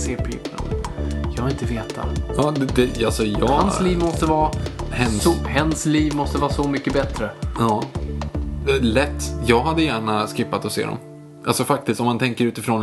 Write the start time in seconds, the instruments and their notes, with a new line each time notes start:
Already playing: ambient pad D3 D4 G4 B4 E5, synth texture D5
0.06 synth arpeggio sound F4, ambient pad F4, closed hi-hat
0.19 acid bass A1, synth arpeggio sound E5, kick
0.32 synth arpeggio sound A4, closed hi-hat
0.41 ambient pad A4
0.45 snare
0.58 acid bass D1, closed hi-hat, percussion blips
0.71 synth arpeggio sound A4, kick
0.85 closed hi-hat, percussion blips
0.98 acid bass D2, synth arpeggio sound D5
1.11 closed hi-hat
1.24 synth arpeggio sound F4, kick, percussion blips
1.37 closed hi-hat
1.50 synth arpeggio sound D4, snare
1.63 synth arpeggio sound F4, kick
1.77 synth arpeggio sound E5
1.90 synth arpeggio sound A4, snare, closed hi-hat
2.03 acid bass D2, percussion blips
2.16 kick, closed hi-hat
2.29 acid bass A1, synth arpeggio sound A4
2.42 closed hi-hat
2.56 synth arpeggio sound D5, snare
2.69 acid bass D1, kick, snare, closed hi-hat, percussion blips
2.82 synth arpeggio sound F4
2.95 closed hi-hat
3.08 synth arpeggio sound D4, kick
3.21 synth arpeggio sound F4, closed hi-hat
3.35 acid bass A1, synth arpeggio sound E5, percussion blips
3.48 synth arpeggio sound A4, closed hi-hat
3.61 kick, snare
3.74 closed hi-hat, percussion blips
3.87 acid bass A1, synth arpeggio sound A4
4.00 snare, closed hi-hat
4.04 closed hi-hat
4.07 closed hi-hat
4.10 closed hi-hat
4.13 acid bass D2, synth arpeggio sound D5, kick, closed hi-hat
4.17 closed hi-hat
4.20 closed hi-hat
4.23 closed hi-hat
4.27 closed hi-hat
4.40 acid bass A1, synth arpeggio sound F4
4.53 kick, closed hi-hat
4.56 kick
4.60 kick
4.63 kick, snare
4.66 synth arpeggio sound D4, kick
4.69 kick
4.73 kick
4.76 acid bass D1, synth arpeggio sound F4, kick, closed hi-hat, percussion blips
4.92 synth arpeggio sound E5
5.06 synth arpeggio sound A4, kick, closed hi-hat, percussion blips
5.19 acid bass D2
5.32 closed hi-hat
5.45 synth arpeggio sound A4, percussion blips
5.58 kick, closed hi-hat
5.71 synth arpeggio sound D5, snare
5.98 synth arpeggio sound F4, kick
6.11 snare, closed hi-hat, percussion blips
6.17 percussion blips
6.24 acid bass D2, synth arpeggio sound D4, percussion blips
6.31 percussion blips
6.37 synth arpeggio sound F4, closed hi-hat
6.50 acid bass A1, synth arpeggio sound E5, kick
6.63 synth arpeggio sound A4, closed hi-hat
6.77 snare
6.90 acid bass D1, snare, closed hi-hat, percussion blips
6.93 snare, closed hi-hat
6.96 closed hi-hat
7.00 synth arpeggio sound A4, kick, snare, closed hi-hat
7.10 snare
7.16 closed hi-hat, percussion blips
7.29 synth arpeggio sound D5
7.42 kick, closed hi-hat
7.55 synth arpeggio sound E4, percussion blips
7.69 synth arpeggio sound D5, closed hi-hat
7.82 synth arpeggio sound E4, snare
7.95 acid bass D2, synth arpeggio sound F4, kick, closed hi-hat, percussion blips
8.08 synth arpeggio sound A4
8.21 snare
8.34 acid bass D2, ambient pad D3, synth arpeggio sound D4, kick
8.42 ambient pad D4
8.50 ambient pad F4
8.58 ambient pad A4
8.66 ambient pad E5